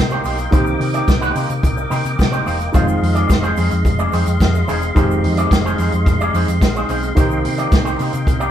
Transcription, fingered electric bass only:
Already playing: C3
0.24 B1
0.53 C2
0.80 C3
1.08 C2
1.35 C3
1.50 C3
1.63 C2
1.91 C3
2.05 C3
2.19 C3
2.46 E1
2.74 F1
3.02 F2
3.30 F1
3.58 F2
3.72 F2
3.85 F1
4.13 F2
4.27 F2
4.41 F2
4.68 E1
4.96 F1
5.23 F2
5.51 F1
5.79 F2
5.93 F2
6.07 F1
6.34 F2
6.48 F2
6.62 A#1
6.89 B1
7.17 C2
7.44 C3
7.72 C2
8.00 C3
8.13 C3
8.27 C2

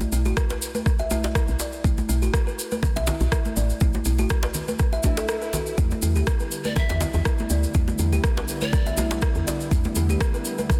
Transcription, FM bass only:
0.12 B1
0.25 A1
1.49 B1
1.84 B1
2.09 B1
2.22 A1
2.96 B1
3.21 B1
3.57 A1
3.81 B1
4.06 B1
4.19 A1
5.78 E2
6.03 E2
6.16 D2
6.90 E2
7.14 E2
7.50 D2
7.75 E2
7.99 E2
8.12 D2
9.36 E2
9.71 E2
9.96 E2
10.09 D2

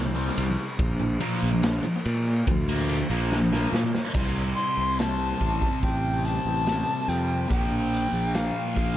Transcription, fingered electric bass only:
Already playing: C2
0.38 C2
0.79 A#1
1.42 A#1
2.06 A#2
2.48 D2
3.10 A#1
3.72 A#2
4.14 C2
4.77 C2
5.41 A1
5.83 A1
6.45 A1
7.08 F2
7.50 A#1
8.12 A#1
8.76 A#1

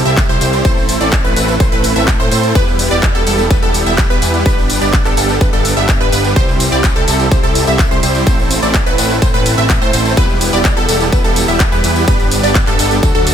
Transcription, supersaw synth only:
0.05 G3 C4 E4 G4 E5
0.29 G3 C4 E4 G4 C5
0.41 G3 C4 E4 G4 C5
0.65 A3 C4 E4 A4 C5
1.00 A3 C4 E4 A4 D5
1.24 A3 C4 E4 A4 B4
1.36 A3 C4 E4 A4 B4
1.60 A3 C4 E4 A4 C5
1.72 A3 C4 E4 A4 B4
1.96 A3 C4 E4 A4 E5
2.19 A3 C4 E4 A4 C5
2.31 A3 C4 E4 A4 C5
2.55 G3 B3 E4 G4 B4
2.91 G3 B3 E4 G4 D5
3.15 G3 B3 E4 G4 A4
3.27 G3 B3 E4 G4 A4
3.50 G3 B3 E4 G4 B4
3.62 G3 B3 E4 G4 A4
3.86 G3 B3 E4 G4 E5
4.10 G3 B3 E4 G4 B4
4.22 G3 B3 E4 G4 B4
4.46 G3 B3 D4 G4 B4
4.81 G3 B3 D4 G4 D5
5.05 G3 B3 D4 G4 A4
5.17 G3 B3 D4 G4 A4
5.41 G3 B3 D4 G4 B4
5.53 G3 B3 D4 G4 A4
5.77 G3 B3 D4 G4 E5
6.00 G3 B3 D4 G4 B4
6.12 G3 B3 D4 G4 B4
6.36 G3 C4 E4 G4 C5
6.72 G3 C4 E4 G4 D5
6.96 G3 C4 E4 G4 A4
7.08 G3 C4 E4 G4 A4
7.32 G3 C4 E4 G4 C5
7.43 G3 C4 E4 G4 A4
7.67 G3 C4 E4 G4 E5
7.91 G3 C4 E4 G4 C5
8.03 G3 C4 E4 G4 C5
8.27 A3 C4 E4 A4 C5
8.62 A3 C4 E4 A4 D5
8.86 A3 C4 E4 A4 B4
8.98 A3 C4 E4 A4 B4
9.22 A3 C4 E4 A4 C5
9.34 A3 C4 E4 A4 B4
9.58 A3 C4 E4 A4 E5
9.81 A3 C4 E4 A4 C5
9.93 A3 C4 E4 A4 C5
10.17 G3 B3 E4 G4 B4
10.53 G3 B3 E4 G4 D5
10.77 G3 B3 E4 G4 A4
10.89 G3 B3 E4 G4 A4
11.12 G3 B3 E4 G4 B4
11.24 G3 B3 E4 G4 A4
11.48 G3 B3 E4 G4 E5
11.72 G3 B3 E4 G4 B4
11.84 G3 B3 E4 G4 B4
12.08 G3 B3 D4 G4 B4
12.43 G3 B3 D4 G4 D5
12.67 G3 B3 D4 G4 A4
12.79 G3 B3 D4 G4 A4
13.03 F#3 A3 D4 F#4 A4
13.15 F#3 A3 D4 F#4 A4

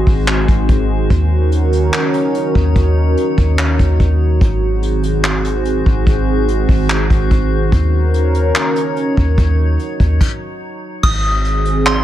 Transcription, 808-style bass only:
0.07 G#1
0.48 G#1
0.69 G#1
1.10 D#2
2.55 D#2
2.76 D#2
3.38 D#2
3.79 D#2
4.00 D#2
4.41 G#1
5.86 G#1
6.07 G#1
6.69 G#1
7.10 G#1
7.31 G#1
7.72 D#2
9.17 D#2
9.38 D#2
10.00 D#2
11.03 G#1

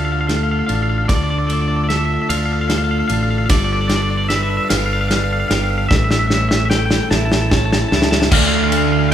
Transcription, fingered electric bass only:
Already playing: D2
0.70 A1
1.09 D2
2.30 D2
3.10 A1
3.50 G1
4.71 G1
5.51 G1
5.91 A1
7.11 A1
7.92 C#2
8.32 D2

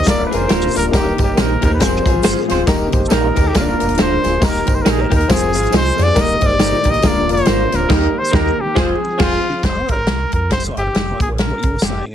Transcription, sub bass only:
0.07 D1
0.33 F1
0.50 D1
0.76 D1
0.93 D#1
1.19 G1
1.37 A#1
1.63 D#2
1.81 F1
2.06 G#1
2.25 G1
2.50 D1
2.68 D#1
2.93 G1
3.12 A#1
3.37 D#2
3.56 D1
3.81 F1
3.90 D#1
3.99 D1
4.24 D1
4.42 D#1
4.68 G1
4.87 A#1
5.12 D#2
5.30 F1
5.55 G#1
5.73 C2
5.99 F2
6.16 D#1
6.42 G1
6.85 A#1
7.04 D1
7.29 F1
7.48 G#1
7.72 D1
7.90 D#2
8.33 D#2
8.77 F1
9.20 F1
9.64 F1
9.89 G#1
10.06 C2
10.33 F2
10.51 F1
10.76 G1
10.95 F1
11.20 A#1
11.64 G1
11.82 F1

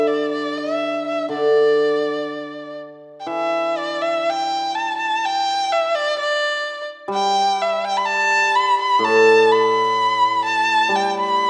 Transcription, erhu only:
0.07 D5
0.31 D5
0.58 E5
1.07 E5
1.33 D5
3.20 G5
3.27 E5
3.77 D5
4.02 E5
4.30 G5
4.75 A5
4.97 A5
5.25 G5
5.72 E5
5.95 D5
6.19 D5
7.13 G5
7.62 E5
7.85 G5
7.97 B5
8.05 A5
8.56 B5
8.81 B5
9.04 A5
9.52 B5
10.45 A5
10.96 G5
11.20 B5

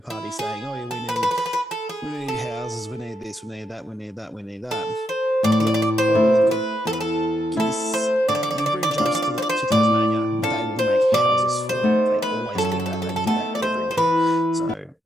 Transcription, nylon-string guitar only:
5.43 A2
6.14 A3 C4 E4
6.85 E2
7.56 A3 C4 E4
8.29 D3
8.99 C4 D4 F4
9.70 A2
10.42 C4 D4 F4
11.12 B2
11.83 A3 B3 D#4
12.55 F#2
13.26 A3 B3 D#4
13.97 E3
14.69 B3 E4 B4

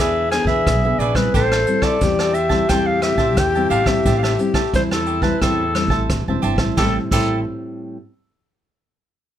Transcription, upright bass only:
0.00 E2
0.45 E2
0.67 B1
0.99 A#1
1.34 A1
2.02 E2
2.70 E2
3.16 A1
3.37 E2
3.70 A1
4.06 A1
4.74 E2
5.42 E2
5.88 A1
6.10 D1
6.28 E1
6.43 G1
6.56 A1
6.78 A1
7.11 A1

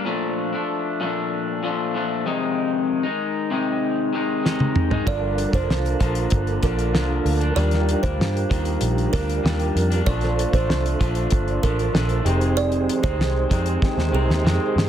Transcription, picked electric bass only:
5.07 G1
5.53 F1
5.69 C2
6.01 A#1
6.32 G1
6.63 A#1
6.94 C2
7.25 D2
7.56 D#2
8.03 D2
8.19 G2
8.51 D#2
8.81 A#1
9.14 D2
9.44 D#2
9.76 F2
10.07 A#1
10.53 A1
10.69 C2
11.01 A#1
11.32 G1
11.63 A1
11.94 A#1
12.25 F1
13.04 D2
13.19 C2
13.51 F2
13.97 D#2
14.13 C2
14.29 D#2
14.44 F2
14.76 G2

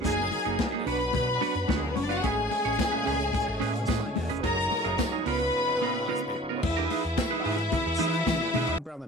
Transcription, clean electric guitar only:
0.05 A#3 D#4 G#4
0.18 muted clean electric guitar stroke
0.32 muted clean electric guitar stroke
0.45 A#3 D#4 G#4
0.72 A#3 D#4 G#4
0.86 D4 F#4 B4
1.00 muted clean electric guitar stroke
1.27 muted clean electric guitar stroke
1.41 D4 F#4 B4
1.55 muted clean electric guitar stroke
1.68 D4 F#4 B4
1.82 muted clean electric guitar stroke
1.96 muted clean electric guitar stroke
2.09 D4 F#4 B4
2.24 C#4 G#4 B4
2.37 muted clean electric guitar stroke
2.51 muted clean electric guitar stroke
2.65 C#4 G#4 C#5
2.78 muted clean electric guitar stroke
2.92 C#4 G#4 B4
3.05 C#4 G#4 B4
3.20 muted clean electric guitar stroke
3.47 muted clean electric guitar stroke
3.60 C#4 G#4 B4
3.73 muted clean electric guitar stroke
3.88 C#4 G#4 B4
4.02 muted clean electric guitar stroke
4.16 muted clean electric guitar stroke
4.30 C#4 G#4 B4
4.43 D#4 G#4 A#4
4.58 muted clean electric guitar stroke
4.71 muted clean electric guitar stroke
4.84 D#4 G#4 A#4
4.98 muted clean electric guitar stroke
5.12 D#4 G#4 A#4
5.26 B3 F4 A#4
5.41 muted clean electric guitar stroke
5.68 muted clean electric guitar stroke
5.82 B3 F4 A#4
5.95 muted clean electric guitar stroke
6.08 B3 F4 A#4
6.23 muted clean electric guitar stroke
6.36 muted clean electric guitar stroke
6.49 B3 F4 A#4
6.63 muted clean electric guitar stroke
6.77 D#4 G#4 B4
6.90 D#4 G#4 B4
7.03 muted clean electric guitar stroke
7.17 muted clean electric guitar stroke
7.31 D#4 G#4 B4
7.44 D#4 G#4 B4
7.73 muted clean electric guitar stroke
7.86 muted clean electric guitar stroke
7.99 D#4 G#4 B4
8.14 muted clean electric guitar stroke
8.27 muted clean electric guitar stroke
8.41 muted clean electric guitar stroke
8.54 D#4 G#4 B4
8.68 D#4 G#4 B4

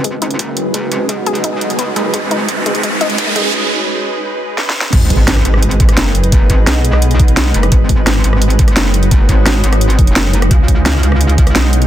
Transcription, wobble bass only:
Already playing: G#1
0.39 F#1
0.92 G#1
1.09 B1
1.96 F#1
2.14 G#1
2.66 G#1
3.18 F#1
4.93 G#1
5.45 G#1
5.97 F#1
6.50 G#1
6.67 B1
7.54 F#1
7.72 G#1
8.24 G#1
8.77 F#1
9.29 G#1
9.46 G#1
9.64 G#1
10.16 F#1
10.51 C#2
11.03 C#2
11.56 B1

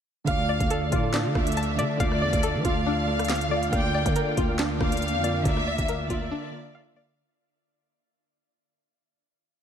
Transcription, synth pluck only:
0.28 F5
0.49 D5
0.70 A4
0.92 F4
1.14 D4
1.57 A5
1.79 D5
2.00 F5
2.22 D5
2.43 A4
2.65 F4
2.86 D4
3.30 F5
3.51 D5
3.73 F5
3.94 D5
4.16 A#4
4.37 F4
4.59 D4
5.24 D5
5.67 D5
5.89 A#4
6.10 F4
6.31 D4
6.75 F5
6.96 D5

